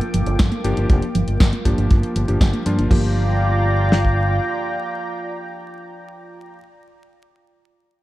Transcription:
Already playing: electric grand piano F3 A#3 D4 A4, analog synth pad A#3 F4 G5 D6
0.01 synth arpeggio sound A#3, closed hi-hat
0.14 fingered electric bass G1, synth arpeggio sound F3, closed hi-hat
0.26 fingered electric bass G1, synth arpeggio sound D4, closed hi-hat
0.39 fingered electric bass G1, synth arpeggio sound F3, kick, snare, closed hi-hat
0.52 synth arpeggio sound A#3, closed hi-hat
0.64 fingered electric bass G1, electric grand piano F3 A#3 D4 G4, synth arpeggio sound F3, closed hi-hat
0.77 fingered electric bass G1, synth arpeggio sound D4, closed hi-hat
0.89 fingered electric bass F1, synth arpeggio sound F3, electric grand piano F3 A#3 D4 G4, kick, closed hi-hat
1.02 synth arpeggio sound A#3, closed hi-hat
1.15 fingered electric bass G1, synth arpeggio sound F3, closed hi-hat
1.27 fingered electric bass G1, synth arpeggio sound D4, closed hi-hat
1.40 fingered electric bass G1, synth arpeggio sound F3, kick, snare, closed hi-hat
1.53 synth arpeggio sound A#3, closed hi-hat
1.65 fingered electric bass G1, electric grand piano F3 A#3 D4 G4, synth arpeggio sound F3, kick, closed hi-hat
1.78 fingered electric bass G1, synth arpeggio sound D4, closed hi-hat
1.90 fingered electric bass G1, synth arpeggio sound A#3, kick, closed hi-hat
2.03 synth arpeggio sound A#3, closed hi-hat
2.16 fingered electric bass G1, synth arpeggio sound F3, closed hi-hat
2.28 fingered electric bass G1, electric grand piano F3 A#3 D4 G4, synth arpeggio sound D4, closed hi-hat
2.41 fingered electric bass G1, synth arpeggio sound F3, kick, snare, closed hi-hat
2.53 synth arpeggio sound A#3, closed hi-hat
2.66 fingered electric bass G2, electric grand piano F3 A#3 D4 F4, synth arpeggio sound F3, closed hi-hat
2.79 fingered electric bass G1, synth arpeggio sound D4, closed hi-hat
2.91 fingered electric bass G1, electric grand piano F3 A#3 D4 G4, synth arpeggio sound F3, analog synth pad F4 D5 G5 A#5, kick, crash
3.92 snare
4.05 kick

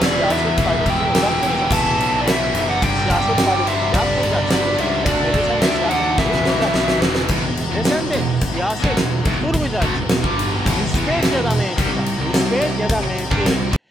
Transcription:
Already playing: distorted electric guitar E2 B2 E3, tonewheel organ E3 B3 F#4
0.00 picked electric bass E1, overdriven electric guitar E2 B2 E3, lead electric guitar B4, snare, crash
0.05 lead electric guitar D5
0.28 overdriven electric guitar E2 B2 E3, picked electric bass E2, lead electric guitar B4, crash
0.33 lead electric guitar E5
0.56 picked electric bass E1, overdriven electric guitar E2 B2 E3, tonewheel organ G4, kick, crash
0.84 picked electric bass E1, overdriven electric guitar E2 B2 E3, kick, crash
0.89 lead electric guitar E5 G5
1.12 picked electric bass E1, overdriven electric guitar E2 B2 E3, snare, crash
1.41 picked electric bass E1, overdriven electric guitar E2 B2 E3, crash
1.69 picked electric bass E1, overdriven electric guitar E2 B2 E3, lead electric guitar E5, kick, crash
1.73 lead electric guitar A5
1.98 picked electric bass B1, overdriven electric guitar E2 B2 E3, crash
2.21 lead electric guitar B4 D5
2.25 picked electric bass B1, overdriven electric guitar E2 B2 E3, lead electric guitar B4, snare, crash
2.30 lead electric guitar E5
2.52 picked electric bass F#1, overdriven electric guitar E2 B2 E3, crash
2.69 lead electric guitar D5 F#5
2.80 picked electric bass G1, overdriven electric guitar G2 D3 G3, tonewheel organ G3 D4 A4, lead electric guitar D5 G5, kick, crash
3.10 overdriven electric guitar G2 D3 G3, lead electric guitar D5 G5, kick, crash
3.37 picked electric bass G1, overdriven electric guitar G2 D3 G3, snare, crash
3.64 overdriven electric guitar G2 D3 G3, lead electric guitar C5 E5, crash
3.92 picked electric bass G1, overdriven electric guitar G2 D3 G3, lead electric guitar B4 D5, kick, crash
4.20 picked electric bass G1, overdriven electric guitar G2 D3 G3, crash
4.49 picked electric bass G1, overdriven electric guitar G2 D3 G3, lead electric guitar B4 D5, snare, crash
4.77 picked electric bass C#2, overdriven electric guitar G2 D3 G3, lead electric guitar C5 E5, crash
5.04 picked electric bass D2, overdriven electric guitar D3 A3 D4, tonewheel organ A4 E5, lead electric guitar A4 D5, kick, crash
5.33 picked electric bass D2, overdriven electric guitar D3 A3 D4, kick, crash
5.61 picked electric bass D2, overdriven electric guitar D3 A3 D4, lead electric guitar A4 E5, snare, crash
5.89 picked electric bass D#2, overdriven electric guitar D3 A3 D4, lead electric guitar D5 F#5, crash
6.17 picked electric bass E1, overdriven electric guitar E2 B2 E3, tonewheel organ E3 B3 F#4, lead electric guitar B4 E5, kick, snare
6.32 snare
6.44 picked electric bass B1, overdriven electric guitar E2 B2 E3, snare
6.60 snare
6.72 picked electric bass B1, overdriven electric guitar E2 B2 E3, snare
6.88 snare
7.02 picked electric bass E1, overdriven electric guitar E2 B2 E3, snare
7.15 snare
7.28 picked electric bass E1, overdriven electric guitar E2 B2, tonewheel organ E3 B3 F#4, kick, crash
7.43 picked electric bass E1, overdriven electric guitar E2 B2
7.57 crash
7.71 picked electric bass E1, overdriven electric guitar E2 B2
7.85 picked electric bass E1, overdriven electric guitar E2 B2, snare, crash
8.12 picked electric bass E1, overdriven electric guitar E2 B2, crash
8.41 kick, crash
8.54 muted overdriven electric guitar stroke, muted picked electric bass stroke, muted distorted electric guitar stroke
8.70 crash
8.80 picked electric bass B1, overdriven electric guitar B2 F#3, kick
8.85 distorted electric guitar B2
8.95 picked electric bass E1, overdriven electric guitar E2 B2, snare, crash
8.99 distorted electric guitar B2
9.24 picked electric bass E1, overdriven electric guitar E2 B2, kick, crash
9.39 picked electric bass E1, overdriven electric guitar E2 B2
9.54 kick, crash
9.80 picked electric bass D2, overdriven electric guitar D3 A3, kick, crash
9.95 picked electric bass E1, overdriven electric guitar E2 B2
10.08 picked electric bass E1, overdriven electric guitar E2 B2, snare, crash
10.22 picked electric bass G1, overdriven electric guitar G2 D3 G3, kick
10.39 crash
10.65 picked electric bass E1, overdriven electric guitar E2 B2, kick, crash
10.79 picked electric bass E1, overdriven electric guitar E2 B2
10.94 picked electric bass E2, overdriven electric guitar E3 B3, kick, crash
11.06 picked electric bass E1, overdriven electric guitar E2
11.11 overdriven electric guitar B2 E3
11.22 snare, crash
11.33 picked electric bass E1
11.37 overdriven electric guitar E2 B2
11.50 crash
11.76 picked electric bass C2, overdriven electric guitar C3 G3, tonewheel organ C4 G4 D5, kick, crash
11.89 picked electric bass C2, overdriven electric guitar C3 G3
12.06 crash
12.19 picked electric bass C2, overdriven electric guitar C3 G3
12.33 picked electric bass C2, overdriven electric guitar C3 G3, snare, crash
12.61 picked electric bass C2, overdriven electric guitar C3 G3, crash
12.90 kick, crash
13.04 muted distorted electric guitar stroke, muted overdriven electric guitar stroke, muted picked electric bass stroke
13.18 crash
13.31 picked electric bass G2, overdriven electric guitar G3 D4, kick
13.45 picked electric bass C2, overdriven electric guitar C3 G3, snare, crash
13.71 picked electric bass C2, distorted electric guitar C3 G3, kick, crash

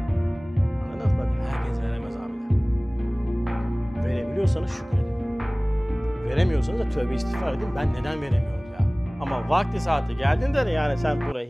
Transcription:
Already playing: tine electric piano D#3 A#3 D4 D#4 F4 D5, tenor saxophone F4, string section F4 D5 A#5
0.07 analog synth bass F1, clean electric guitar A#3 D4 D#4 F4, tenor saxophone D4, kick, closed hi-hat
0.35 closed hi-hat
0.51 tenor saxophone D4
0.56 tenor saxophone C4, kick, closed hi-hat
1.04 analog synth bass A#1, muted clean electric guitar stroke, kick, closed hi-hat
1.31 clean electric guitar A#3 D4 D#4 F4, closed hi-hat
1.54 tenor saxophone A#3, clap, closed hi-hat
2.01 clean electric guitar A#3 C4 D4 G#4, string section D5 G#5 C6, closed hi-hat
2.28 closed hi-hat
2.50 analog synth bass A#1, tine electric piano G#3 C4 D4 F4, kick, closed hi-hat
2.98 clean electric guitar A#3 C4 D4 G#4, closed hi-hat
3.24 tine electric piano A#3 C4 D4 F4, closed hi-hat
3.47 clap, closed hi-hat
3.95 analog synth bass F1, clean electric guitar A#3 C4 D4 G#4, tenor saxophone D4, closed hi-hat
4.22 closed hi-hat
4.44 tenor saxophone C4, kick, closed hi-hat
4.71 clap
4.92 tenor saxophone A#3, muted clean electric guitar stroke, kick, closed hi-hat
5.18 analog synth bass G#1, clean electric guitar A#3 C4 D4 G#4, closed hi-hat
5.41 analog synth bass G#1, tenor saxophone A4, clap, closed hi-hat
5.88 analog synth bass A#1, clean electric guitar D4 D#4 F4 G4, string section G4 F5 D6, closed hi-hat
6.16 analog synth bass A#1, closed hi-hat
6.36 analog synth bass A#1, tine electric piano G3 A#3 F4 D5, tenor saxophone G4, kick, closed hi-hat
6.85 clean electric guitar D4 D#4 F4 G4, closed hi-hat
7.11 tine electric piano G3 A#3 F4 D5, closed hi-hat
7.34 clap, closed hi-hat
7.60 clap
7.82 analog synth bass F1, clean electric guitar D4 D#4 F4 G4, tenor saxophone D#4, kick, closed hi-hat
8.09 closed hi-hat
8.31 tenor saxophone D4, kick, closed hi-hat
8.79 analog synth bass A#1, muted clean electric guitar stroke, kick, closed hi-hat
9.05 clean electric guitar D4 D#4 F4 G4, closed hi-hat
9.28 tenor saxophone G4, clap, closed hi-hat
9.75 clean electric guitar D4 D#4 F4 G4, closed hi-hat
10.02 closed hi-hat
10.24 analog synth bass A#1, tine electric piano G3 C4 D4 F4, tenor saxophone F4, string section A#4 G5, kick, closed hi-hat
10.73 clean electric guitar D4 F4 G4 A#4, closed hi-hat
10.98 tine electric piano G3 C4 D4 F4, closed hi-hat
11.22 clap, closed hi-hat

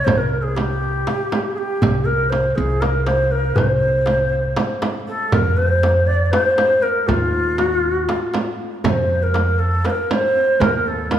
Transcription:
0.04 upright bass C2, ney C5, darbuka dum, frame drum
0.17 ney A#4
0.42 ney G#4
0.55 ney G4, darbuka tek, frame drum
1.07 darbuka tek, frame drum
1.32 darbuka tek, frame drum
1.55 ney G4 G#4
1.69 darbuka ka
1.82 upright bass C2, darbuka dum, frame drum
2.05 ney A#4
2.29 ney C5, darbuka tek, frame drum
2.55 upright bass C2, ney G#4
2.81 ney A#4, darbuka tek, frame drum
3.05 ney C5, darbuka tek, frame drum
3.31 ney A#4
3.45 darbuka ka
3.55 upright bass C2, ney C5, darbuka dum, frame drum
4.06 darbuka tek, frame drum
4.56 darbuka tek, frame drum
4.82 darbuka tek, frame drum
5.07 ney A4, darbuka ka
5.21 darbuka ka
5.32 upright bass F2, ney A#4, darbuka dum, frame drum
5.57 ney C5, darbuka ka
5.83 darbuka tek, frame drum
6.07 ney D5
6.25 ney D5
6.31 ney C5, darbuka tek, frame drum
6.58 darbuka tek, frame drum
6.82 ney A#4
7.07 upright bass D#2, ney F4, darbuka dum, frame drum
7.34 darbuka ka
7.58 ney F#4, darbuka tek, frame drum
7.75 ney F4
7.92 ney F#4
8.05 ney F4, frame drum
8.09 darbuka tek
8.34 darbuka tek, frame drum
8.84 upright bass F2, ney C#5, darbuka dum, frame drum
8.89 ney C5
9.10 darbuka ka
9.23 ney A#4
9.34 darbuka tek, frame drum
9.59 ney A4
9.85 ney C5, darbuka tek, frame drum
9.89 ney A#4
10.10 ney C5 C#5, frame drum
10.60 upright bass D#2, ney A#4, darbuka dum, frame drum
10.86 ney A4, darbuka ka
11.11 ney A#4, darbuka tek, frame drum

